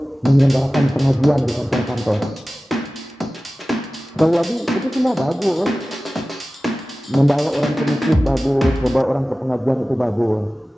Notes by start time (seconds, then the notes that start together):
0.25 kick, closed hi-hat, tambourine
0.39 snare, closed hi-hat
0.50 snare, open hi-hat, tambourine
0.74 kick, snare, closed hi-hat, tambourine
0.89 closed hi-hat
0.99 snare, open hi-hat, tambourine
1.13 closed hi-hat
1.23 kick, closed hi-hat, tambourine
1.38 closed hi-hat
1.48 open hi-hat, tambourine
1.73 kick, snare, closed hi-hat, tambourine
1.87 snare, closed hi-hat
1.97 open hi-hat, tambourine
2.12 snare, closed hi-hat
2.22 kick, closed hi-hat, tambourine
2.36 closed hi-hat
2.47 open hi-hat, tambourine
2.71 kick, snare, closed hi-hat, tambourine
2.85 closed hi-hat
2.96 open hi-hat, tambourine
3.10 closed hi-hat
3.20 kick, closed hi-hat, tambourine
3.34 snare, closed hi-hat
3.45 open hi-hat, tambourine
3.59 snare
3.69 kick, snare, closed hi-hat, tambourine
3.84 closed hi-hat
3.93 open hi-hat, tambourine
4.08 closed hi-hat
4.19 kick, closed hi-hat, tambourine
4.33 snare, closed hi-hat, tambourine
4.43 snare, open hi-hat, tambourine
4.57 tambourine
4.68 kick, snare, closed hi-hat, tambourine
4.82 closed hi-hat, tambourine
4.92 snare, open hi-hat, tambourine
5.07 closed hi-hat, tambourine
5.17 kick, closed hi-hat, tambourine
5.31 closed hi-hat, tambourine
5.42 open hi-hat, tambourine
5.56 tambourine
5.66 kick, snare, closed hi-hat, tambourine
5.80 snare, closed hi-hat, tambourine
5.91 snare, open hi-hat, tambourine
6.05 snare, closed hi-hat, tambourine
6.15 kick, snare, closed hi-hat, tambourine
6.29 snare, closed hi-hat, tambourine
6.40 open hi-hat, tambourine
6.54 closed hi-hat, tambourine
6.64 kick, snare, closed hi-hat, tambourine
6.79 closed hi-hat, tambourine
6.89 open hi-hat, tambourine
7.03 closed hi-hat, tambourine
7.14 kick, closed hi-hat, tambourine
7.28 snare, closed hi-hat, tambourine
7.38 open hi-hat, tambourine
7.53 snare, closed hi-hat, tambourine
7.63 kick, snare, closed hi-hat, tambourine
7.77 snare, closed hi-hat, tambourine
7.87 snare, open hi-hat, tambourine
8.02 snare, tambourine
8.12 kick, closed hi-hat
8.26 closed hi-hat
8.37 open hi-hat
8.61 kick, snare, closed hi-hat
8.76 closed hi-hat
8.86 open hi-hat